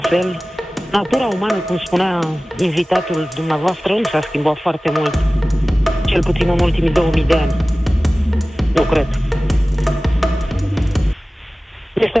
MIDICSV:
0, 0, Header, 1, 3, 480
1, 0, Start_track
1, 0, Key_signature, -2, "minor"
1, 0, Tempo, 363636
1, 1022, Time_signature, 4, 2, 24, 8
1, 14692, End_track
2, 0, Start_track
2, 0, Title_t, "Wobble bass"
2, 0, Program_c, 0, 39
2, 62, Note_on_c, 0, 29, 102
2, 1500, Note_on_c, 0, 31, 94
2, 1519, Note_off_c, 0, 29, 0
2, 1856, Note_off_c, 0, 31, 0
2, 1870, Note_on_c, 0, 34, 103
2, 2686, Note_off_c, 0, 34, 0
2, 2695, Note_on_c, 0, 38, 103
2, 3405, Note_off_c, 0, 38, 0
2, 3659, Note_on_c, 0, 34, 80
2, 3883, Note_off_c, 0, 34, 0
2, 3902, Note_on_c, 0, 29, 83
2, 4608, Note_off_c, 0, 29, 0
2, 4622, Note_on_c, 0, 31, 90
2, 5457, Note_off_c, 0, 31, 0
2, 5577, Note_on_c, 0, 34, 80
2, 5803, Note_off_c, 0, 34, 0
2, 6781, Note_on_c, 0, 31, 102
2, 7728, Note_off_c, 0, 31, 0
2, 7743, Note_on_c, 0, 29, 106
2, 9184, Note_on_c, 0, 31, 95
2, 9204, Note_off_c, 0, 29, 0
2, 9538, Note_off_c, 0, 31, 0
2, 9558, Note_on_c, 0, 34, 104
2, 10370, Note_off_c, 0, 34, 0
2, 10382, Note_on_c, 0, 38, 104
2, 11088, Note_off_c, 0, 38, 0
2, 11341, Note_on_c, 0, 34, 80
2, 11564, Note_off_c, 0, 34, 0
2, 11581, Note_on_c, 0, 29, 82
2, 12288, Note_off_c, 0, 29, 0
2, 12303, Note_on_c, 0, 31, 91
2, 13138, Note_off_c, 0, 31, 0
2, 13260, Note_on_c, 0, 34, 81
2, 13743, Note_on_c, 0, 26, 103
2, 13762, Note_off_c, 0, 34, 0
2, 13873, Note_on_c, 0, 43, 98
2, 13893, Note_off_c, 0, 26, 0
2, 14448, Note_off_c, 0, 43, 0
2, 14461, Note_on_c, 0, 31, 101
2, 14692, Note_off_c, 0, 31, 0
2, 14692, End_track
3, 0, Start_track
3, 0, Title_t, "Drums"
3, 58, Note_on_c, 9, 38, 119
3, 58, Note_on_c, 9, 42, 75
3, 190, Note_off_c, 9, 38, 0
3, 190, Note_off_c, 9, 42, 0
3, 296, Note_on_c, 9, 42, 62
3, 428, Note_off_c, 9, 42, 0
3, 535, Note_on_c, 9, 42, 77
3, 667, Note_off_c, 9, 42, 0
3, 773, Note_on_c, 9, 37, 77
3, 905, Note_off_c, 9, 37, 0
3, 1016, Note_on_c, 9, 42, 75
3, 1017, Note_on_c, 9, 36, 110
3, 1148, Note_off_c, 9, 42, 0
3, 1149, Note_off_c, 9, 36, 0
3, 1388, Note_on_c, 9, 37, 54
3, 1497, Note_on_c, 9, 38, 58
3, 1497, Note_on_c, 9, 42, 75
3, 1520, Note_off_c, 9, 37, 0
3, 1629, Note_off_c, 9, 38, 0
3, 1629, Note_off_c, 9, 42, 0
3, 1738, Note_on_c, 9, 37, 61
3, 1738, Note_on_c, 9, 42, 59
3, 1870, Note_off_c, 9, 37, 0
3, 1870, Note_off_c, 9, 42, 0
3, 1978, Note_on_c, 9, 38, 114
3, 1978, Note_on_c, 9, 42, 75
3, 2110, Note_off_c, 9, 38, 0
3, 2110, Note_off_c, 9, 42, 0
3, 2220, Note_on_c, 9, 42, 64
3, 2352, Note_off_c, 9, 42, 0
3, 2461, Note_on_c, 9, 42, 75
3, 2590, Note_on_c, 9, 36, 102
3, 2593, Note_off_c, 9, 42, 0
3, 2722, Note_off_c, 9, 36, 0
3, 2937, Note_on_c, 9, 36, 112
3, 2940, Note_on_c, 9, 42, 79
3, 3069, Note_off_c, 9, 36, 0
3, 3072, Note_off_c, 9, 42, 0
3, 3312, Note_on_c, 9, 37, 56
3, 3420, Note_on_c, 9, 42, 76
3, 3444, Note_off_c, 9, 37, 0
3, 3552, Note_off_c, 9, 42, 0
3, 3659, Note_on_c, 9, 42, 59
3, 3791, Note_off_c, 9, 42, 0
3, 3899, Note_on_c, 9, 38, 116
3, 4031, Note_off_c, 9, 38, 0
3, 4145, Note_on_c, 9, 42, 65
3, 4277, Note_off_c, 9, 42, 0
3, 4382, Note_on_c, 9, 42, 78
3, 4514, Note_off_c, 9, 42, 0
3, 4621, Note_on_c, 9, 37, 82
3, 4753, Note_off_c, 9, 37, 0
3, 4858, Note_on_c, 9, 36, 117
3, 4861, Note_on_c, 9, 42, 82
3, 4990, Note_off_c, 9, 36, 0
3, 4993, Note_off_c, 9, 42, 0
3, 5344, Note_on_c, 9, 37, 56
3, 5344, Note_on_c, 9, 38, 61
3, 5344, Note_on_c, 9, 42, 82
3, 5476, Note_off_c, 9, 37, 0
3, 5476, Note_off_c, 9, 38, 0
3, 5476, Note_off_c, 9, 42, 0
3, 5582, Note_on_c, 9, 37, 65
3, 5582, Note_on_c, 9, 42, 63
3, 5714, Note_off_c, 9, 37, 0
3, 5714, Note_off_c, 9, 42, 0
3, 6436, Note_on_c, 9, 38, 53
3, 6541, Note_off_c, 9, 38, 0
3, 6541, Note_on_c, 9, 38, 82
3, 6673, Note_off_c, 9, 38, 0
3, 6676, Note_on_c, 9, 38, 80
3, 6782, Note_on_c, 9, 36, 120
3, 6783, Note_on_c, 9, 42, 86
3, 6808, Note_off_c, 9, 38, 0
3, 6914, Note_off_c, 9, 36, 0
3, 6915, Note_off_c, 9, 42, 0
3, 7159, Note_on_c, 9, 37, 57
3, 7265, Note_on_c, 9, 42, 69
3, 7291, Note_off_c, 9, 37, 0
3, 7397, Note_off_c, 9, 42, 0
3, 7503, Note_on_c, 9, 36, 104
3, 7635, Note_off_c, 9, 36, 0
3, 7740, Note_on_c, 9, 38, 122
3, 7740, Note_on_c, 9, 42, 86
3, 7872, Note_off_c, 9, 38, 0
3, 7872, Note_off_c, 9, 42, 0
3, 7982, Note_on_c, 9, 36, 63
3, 7985, Note_on_c, 9, 42, 38
3, 8114, Note_off_c, 9, 36, 0
3, 8117, Note_off_c, 9, 42, 0
3, 8223, Note_on_c, 9, 42, 71
3, 8355, Note_off_c, 9, 42, 0
3, 8464, Note_on_c, 9, 37, 84
3, 8464, Note_on_c, 9, 42, 39
3, 8596, Note_off_c, 9, 37, 0
3, 8596, Note_off_c, 9, 42, 0
3, 8702, Note_on_c, 9, 42, 87
3, 8703, Note_on_c, 9, 36, 124
3, 8834, Note_off_c, 9, 42, 0
3, 8835, Note_off_c, 9, 36, 0
3, 9078, Note_on_c, 9, 37, 57
3, 9184, Note_on_c, 9, 38, 63
3, 9184, Note_on_c, 9, 42, 69
3, 9210, Note_off_c, 9, 37, 0
3, 9316, Note_off_c, 9, 38, 0
3, 9316, Note_off_c, 9, 42, 0
3, 9421, Note_on_c, 9, 36, 108
3, 9427, Note_on_c, 9, 37, 61
3, 9553, Note_off_c, 9, 36, 0
3, 9559, Note_off_c, 9, 37, 0
3, 9667, Note_on_c, 9, 38, 125
3, 9667, Note_on_c, 9, 42, 85
3, 9799, Note_off_c, 9, 38, 0
3, 9799, Note_off_c, 9, 42, 0
3, 9905, Note_on_c, 9, 42, 39
3, 10033, Note_on_c, 9, 36, 66
3, 10037, Note_off_c, 9, 42, 0
3, 10144, Note_on_c, 9, 42, 70
3, 10165, Note_off_c, 9, 36, 0
3, 10276, Note_off_c, 9, 42, 0
3, 10381, Note_on_c, 9, 36, 107
3, 10386, Note_on_c, 9, 42, 40
3, 10513, Note_off_c, 9, 36, 0
3, 10518, Note_off_c, 9, 42, 0
3, 10621, Note_on_c, 9, 36, 126
3, 10624, Note_on_c, 9, 42, 84
3, 10753, Note_off_c, 9, 36, 0
3, 10756, Note_off_c, 9, 42, 0
3, 10995, Note_on_c, 9, 37, 53
3, 11100, Note_on_c, 9, 42, 69
3, 11127, Note_off_c, 9, 37, 0
3, 11232, Note_off_c, 9, 42, 0
3, 11340, Note_on_c, 9, 36, 109
3, 11472, Note_off_c, 9, 36, 0
3, 11582, Note_on_c, 9, 38, 124
3, 11582, Note_on_c, 9, 42, 82
3, 11714, Note_off_c, 9, 38, 0
3, 11714, Note_off_c, 9, 42, 0
3, 11819, Note_on_c, 9, 36, 66
3, 11820, Note_on_c, 9, 42, 38
3, 11951, Note_off_c, 9, 36, 0
3, 11952, Note_off_c, 9, 42, 0
3, 12061, Note_on_c, 9, 42, 68
3, 12193, Note_off_c, 9, 42, 0
3, 12300, Note_on_c, 9, 37, 81
3, 12300, Note_on_c, 9, 42, 39
3, 12432, Note_off_c, 9, 37, 0
3, 12432, Note_off_c, 9, 42, 0
3, 12538, Note_on_c, 9, 36, 124
3, 12539, Note_on_c, 9, 42, 80
3, 12670, Note_off_c, 9, 36, 0
3, 12671, Note_off_c, 9, 42, 0
3, 12781, Note_on_c, 9, 42, 17
3, 12828, Note_off_c, 9, 42, 0
3, 12828, Note_on_c, 9, 42, 20
3, 12862, Note_off_c, 9, 42, 0
3, 12862, Note_on_c, 9, 42, 24
3, 12914, Note_off_c, 9, 42, 0
3, 12914, Note_on_c, 9, 37, 51
3, 12914, Note_on_c, 9, 42, 26
3, 12940, Note_off_c, 9, 42, 0
3, 12940, Note_on_c, 9, 42, 29
3, 12986, Note_off_c, 9, 42, 0
3, 12986, Note_on_c, 9, 42, 33
3, 13024, Note_off_c, 9, 42, 0
3, 13024, Note_on_c, 9, 38, 65
3, 13024, Note_on_c, 9, 42, 65
3, 13046, Note_off_c, 9, 37, 0
3, 13156, Note_off_c, 9, 38, 0
3, 13156, Note_off_c, 9, 42, 0
3, 13257, Note_on_c, 9, 37, 58
3, 13259, Note_on_c, 9, 36, 106
3, 13389, Note_off_c, 9, 37, 0
3, 13391, Note_off_c, 9, 36, 0
3, 13500, Note_on_c, 9, 38, 127
3, 13500, Note_on_c, 9, 42, 79
3, 13632, Note_off_c, 9, 38, 0
3, 13632, Note_off_c, 9, 42, 0
3, 13740, Note_on_c, 9, 42, 36
3, 13872, Note_off_c, 9, 42, 0
3, 13872, Note_on_c, 9, 36, 66
3, 13980, Note_on_c, 9, 42, 66
3, 14004, Note_off_c, 9, 36, 0
3, 14112, Note_off_c, 9, 42, 0
3, 14219, Note_on_c, 9, 36, 108
3, 14219, Note_on_c, 9, 42, 17
3, 14285, Note_off_c, 9, 42, 0
3, 14285, Note_on_c, 9, 42, 22
3, 14351, Note_off_c, 9, 36, 0
3, 14351, Note_off_c, 9, 42, 0
3, 14351, Note_on_c, 9, 42, 26
3, 14402, Note_off_c, 9, 42, 0
3, 14402, Note_on_c, 9, 42, 30
3, 14458, Note_off_c, 9, 42, 0
3, 14458, Note_on_c, 9, 42, 77
3, 14459, Note_on_c, 9, 36, 120
3, 14590, Note_off_c, 9, 42, 0
3, 14591, Note_off_c, 9, 36, 0
3, 14692, End_track
0, 0, End_of_file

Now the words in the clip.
fel, natura umană, cum spunea invitatul dumneavoastră, nu s-a schimbat foarte mult, cel puțin în ultimii 2000 de ani. Nu cred. Este